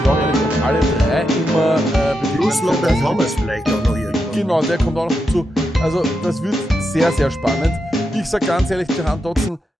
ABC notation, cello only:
X:1
M:4/4
L:1/8
Q:"Swing" 1/4=126
K:Fmix
V:1 name="Cello" clef=bass
F,, D,, E,, F,, G,,2 A,, A,, | B,, G,, A,,2 B,,2 _D,, =D,, | E,, G,, A,,2 B,,2 D,, E,, | =E,, G,, A,,2 G,,2 _E,, =E,, |
F,, A,, C,2 C,2 _A,, =A,, |]